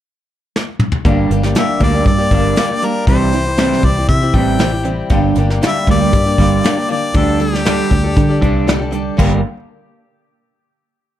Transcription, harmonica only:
1.59 E5
1.83 D5
2.07 D5
2.85 A#4
3.08 C5
3.85 D5
4.09 E5
4.35 G5
5.67 E5
5.91 D5
6.92 D5
7.17 A4
7.41 G4

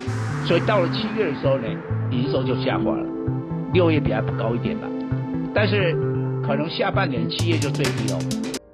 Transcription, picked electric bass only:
0.07 A2
0.29 D3
0.52 C3
0.64 C3
0.98 A3
1.44 C3
1.67 E3
1.90 A2
2.13 D3
2.35 C3
2.48 C3
2.81 A3
3.27 C3
3.50 E3
3.73 A2
3.96 D3
4.19 C3
4.32 C3
4.65 A3
5.11 C3
5.34 E3
5.57 A2
5.79 D3
6.02 C3
6.15 C3
6.48 A3
6.94 C3
7.16 E3
7.39 A2
7.62 D3
7.85 C3
7.98 C3
8.31 A3

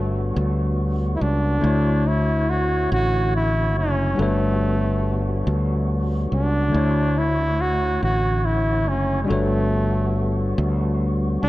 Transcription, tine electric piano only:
Already playing: G3 D4 F#4 A4 B4 C#5
1.59 D3 A3 E4
1.65 F#4 C#5
4.15 G3 D4 F#4
4.19 A4 B4 C#5
6.69 D3 A3
6.73 E4 F#4
6.77 C#5
9.25 G3 D4 F#4
9.30 A4 B4 C#5

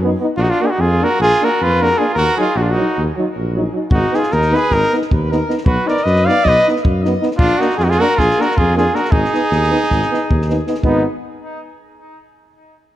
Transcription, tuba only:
Already playing: F#2
0.37 A#1
0.79 F2
1.20 A#1
1.61 F2
2.15 D#2
2.56 A#1
2.97 D#2
3.36 A#1
3.91 G#1
4.32 D#2
4.70 G#1
5.12 D#2
5.66 B1
6.06 F#2
6.45 B1
6.84 F#2
7.39 A#1
7.79 F2
8.18 A#1
8.57 F2
9.12 G#1
9.51 D#2
9.91 G#1
10.30 D#2
10.84 G#1

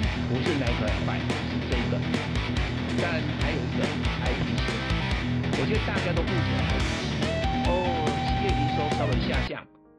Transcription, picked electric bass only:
0.03 E1
0.15 E1
0.36 E1
0.46 G1
0.58 E1
0.68 A1
0.78 E1
0.88 F#1
1.00 E1
1.10 E1
1.21 E1
1.32 G1
1.41 E1
1.52 E1
1.62 E1
1.72 E1
1.83 E1
2.04 E1
2.15 G1
2.26 E1
2.36 A1
2.47 E1
2.57 F#1
2.67 E1
2.79 E1
2.90 E1
3.01 G1
3.10 E1
3.21 E1
3.32 E1
3.41 E1
3.52 E1
3.74 E1
3.84 G1
3.95 E1
4.05 A1
4.17 E1
4.27 F#1
4.37 E1
4.48 E1
4.58 C2
4.90 A1
5.02 C2
5.11 E1
5.22 E1
5.44 E1
5.53 G1
5.64 E1
5.76 A1
5.86 E1
5.97 F#1
6.08 E1
6.17 E1
6.29 C2
6.61 A1
6.70 C2
6.80 E1
7.03 D2
7.23 E1
7.44 E1
7.65 E1
7.86 E1
8.07 E1
8.29 E1
8.49 E1
8.72 E1
8.92 E1
9.13 C2
9.34 B1

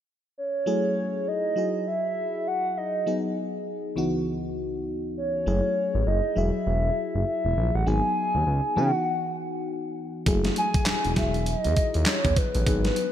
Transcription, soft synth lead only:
0.38 C#5
1.28 D#5
1.88 E5
2.48 F#5
2.77 D#5
5.17 C#5
6.07 D#5
6.37 E5
7.27 E5
7.75 F#5
7.87 G#5
8.77 F#5
10.58 G#5
11.18 E5
11.48 D#5
12.08 C#5
12.38 B4

